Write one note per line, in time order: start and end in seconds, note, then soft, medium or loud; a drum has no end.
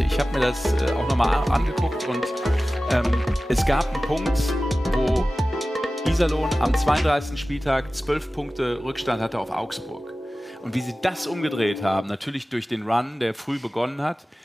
0.00 0.63 F#1 loud
0.00 1.44 A3 medium
0.00 3.55 A3 medium
0.00 3.54 B3 medium
0.00 3.58 F#4 medium
0.00 3.54 E5 medium
0.00 0.15 G#5 medium
0.00 1.76 G#5 medium
0.11 0.17 E4 medium
0.11 0.17 G#4 medium
0.11 0.17 A4 medium
0.11 0.17 B4 medium
0.11 3.58 C#5 medium
0.11 cross-stick soft
0.20 open hi-hat loud
0.34 0.50 B5 medium
0.34 cross-stick medium
0.34 closed hi-hat soft
0.42 cross-stick loud
0.56 closed hi-hat medium
0.65 1.12 C#2 medium
0.65 0.74 E4 medium
0.65 0.74 G#4 medium
0.65 0.74 A4 medium
0.65 0.74 B4 medium
0.65 open hi-hat medium
0.79 closed hi-hat medium
0.87 1.21 E4 loud
0.87 1.21 G#4 medium
0.87 1.21 A4 medium
0.87 1.21 B4 loud
0.87 closed hi-hat medium
1.02 1.17 B5 medium
1.10 1.22 B1 loud
1.10 kick loud
1.10 open hi-hat loud
1.24 1.42 F#1 medium
1.24 1.88 E4 medium
1.24 1.88 G#4 medium
1.24 1.88 A4 medium
1.24 1.88 B4 medium
1.24 closed hi-hat medium
1.32 1.55 B5 medium
1.32 cross-stick loud
1.47 1.54 A1 medium
1.47 kick loud
1.47 closed hi-hat medium
1.55 1.67 F#1 loud
1.55 open hi-hat medium
1.78 3.56 F#4 medium
1.78 1.96 A5 medium
1.78 kick loud
1.78 closed hi-hat medium
1.92 1.97 E4 medium
1.92 1.97 G#4 medium
1.92 1.97 A4 medium
1.92 1.97 D#5 medium
2.00 open hi-hat loud
2.14 2.30 C#6 medium
2.14 cross-stick medium
2.14 closed hi-hat soft
2.23 cross-stick loud
2.37 closed hi-hat medium
2.45 2.88 C#2 medium
2.45 2.55 E4 medium
2.45 2.55 G#4 medium
2.45 2.55 A4 medium
2.45 2.55 B4 loud
2.45 kick medium
2.45 open hi-hat loud
2.60 closed hi-hat medium
2.68 closed hi-hat medium
2.82 2.98 C#6 medium
2.91 kick loud
2.91 open hi-hat loud
3.05 3.23 C#2 loud
3.05 closed hi-hat medium
3.13 3.36 C#6 medium
3.13 cross-stick loud
3.27 3.34 E1 loud
3.27 kick medium
3.27 cross-stick medium
3.27 closed hi-hat medium
3.36 open hi-hat loud
3.50 3.57 F#1 medium
3.58 4.24 D1 loud
3.58 7.16 C4 medium
3.58 7.19 D4 medium
3.58 7.15 G4 medium
3.58 7.16 E5 medium
3.58 3.77 G5 loud
3.58 kick loud
3.58 closed hi-hat medium
3.72 3.78 E4 medium
3.72 3.78 F4 medium
3.72 3.78 G4 medium
3.72 7.93 A4 medium
3.72 3.78 C5 medium
3.72 cross-stick soft
3.81 open hi-hat loud
3.95 4.10 B5 loud
3.95 cross-stick medium
3.95 closed hi-hat soft
4.03 cross-stick loud
4.17 closed hi-hat medium
4.26 4.72 A1 medium
4.26 4.35 E4 medium
4.26 4.35 F4 medium
4.26 4.35 G4 medium
4.26 4.35 C5 medium
4.26 open hi-hat loud
4.40 closed hi-hat medium
4.48 4.82 E4 medium
4.48 4.82 F4 medium
4.48 4.82 G4 medium
4.48 4.82 C5 loud
4.48 closed hi-hat medium
4.62 4.78 B5 medium
4.71 4.83 G1 loud
4.71 kick loud
4.71 open hi-hat loud
4.85 5.03 D1 medium
4.85 5.49 E4 medium
4.85 5.49 F4 medium
4.85 5.49 G4 medium
4.85 5.49 C5 medium
4.85 closed hi-hat medium
4.93 5.16 B5 medium
4.93 cross-stick loud
5.08 5.15 F1 medium
5.08 kick loud
5.08 closed hi-hat medium
5.16 5.28 D1 loud
5.16 open hi-hat loud
5.39 5.57 A5 medium
5.39 kick loud
5.39 closed hi-hat medium
5.53 5.58 E4 medium
5.53 5.58 F4 medium
5.53 5.58 G4 medium
5.53 5.58 E5 medium
5.53 cross-stick soft
5.61 open hi-hat loud
5.75 5.91 C6 medium
5.75 cross-stick medium
5.75 closed hi-hat soft
5.84 cross-stick loud
5.98 closed hi-hat medium
6.06 6.49 A1 medium
6.06 6.16 E4 medium
6.06 6.16 F4 medium
6.06 6.16 G4 medium
6.06 6.16 C5 loud
6.06 kick medium
6.06 open hi-hat loud
6.20 closed hi-hat medium
6.29 closed hi-hat medium
6.43 6.59 A5 medium
6.51 7.18 E4 loud
6.51 7.18 F4 medium
6.51 7.18 G4 medium
6.51 7.18 C5 loud
6.51 kick loud
6.51 open hi-hat loud
6.65 6.84 A1 loud
6.65 closed hi-hat medium
6.74 6.97 G5 medium
6.74 cross-stick loud
6.88 6.95 D2 loud
6.88 kick medium
6.88 cross-stick medium
6.88 closed hi-hat medium
6.96 7.08 D2 loud
6.96 clap medium
6.96 open hi-hat loud
7.19 10.76 C#4 medium
7.19 12.03 E4 medium
7.19 10.80 F#4 medium
7.19 12.03 A4 medium
7.19 10.76 B4 medium
7.19 7.37 G#5 medium
7.19 10.76 G#5 medium
7.19 impact medium
7.55 7.71 B5 medium
7.62 10.80 C#5 medium
8.23 8.39 B5 medium
8.54 8.77 B5 medium
8.77 shaker medium
9.00 9.18 A5 medium
9.22 shaker medium
9.36 9.52 C#6 medium
9.36 shaker soft
9.67 shaker medium
10.04 10.19 C#6 medium
10.12 shaker medium
10.27 shaker soft
10.35 10.58 C#6 medium
10.35 shaker soft
10.57 shaker medium
10.71 shaker soft
10.80 12.03 D4 medium
10.80 12.03 F4 medium
10.80 12.03 G4 medium
10.80 12.03 C5 medium
10.80 10.98 G5 medium
10.94 12.03 A4 medium
11.03 shaker medium
11.17 11.32 B5 medium
11.17 shaker soft
11.48 shaker medium
11.62 shaker soft
11.70 shaker soft
11.84 12.00 B5 medium
11.93 shaker medium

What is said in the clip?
Ich habe mir das äh, auch nochmal angeguckt und ähm, es gab einen Punkt, wo Iserlohn am 32. Spieltag zwölf Punkte Rückstand hatte auf Augsburg. Und wie sie das umgedreht haben, natürlich durch den Run, der früh begonnen hat.